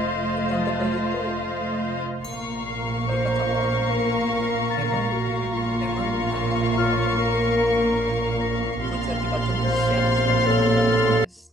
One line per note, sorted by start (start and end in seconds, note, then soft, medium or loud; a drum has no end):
0.00 2.01 F1 soft
0.00 1.80 A3 soft
0.00 2.00 F4 soft
0.00 2.00 C5 soft
0.00 2.01 D#5 soft
0.00 2.01 F5 soft
0.59 2.20 A5 soft
0.59 2.21 A6 soft
2.23 5.49 A#1 soft
2.23 5.49 A#2 soft
2.23 5.48 A#3 soft
2.23 5.49 F5 soft
2.23 8.37 A#5 soft
2.23 5.50 C#6 soft
2.23 triangle soft
2.66 5.09 C7 soft
3.07 3.92 C5 medium
3.07 8.37 A#6 soft
3.90 5.14 A#4 soft
4.69 7.13 A#5 soft
4.69 7.13 A6 soft
5.12 5.54 F#4 soft
5.53 8.78 A#1 soft
5.53 8.78 A#2 soft
5.53 8.78 A#3 soft
5.53 6.76 F4 soft
5.53 8.78 F5 soft
5.53 8.79 C#6 soft
6.77 7.17 F4 medium
6.77 9.20 C#5 soft
6.77 9.20 F6 soft
7.18 8.79 A#4 medium
8.41 10.83 A#6 soft
8.81 11.25 A#1 medium
8.81 11.25 A#2 medium
8.81 11.25 C3 soft
8.81 11.25 F5 soft
8.81 11.25 C6 soft
8.81 11.25 F6 soft
8.81 11.25 A6 soft
9.63 10.48 C5 medium
10.46 11.25 A4 medium
10.46 11.25 C#5 medium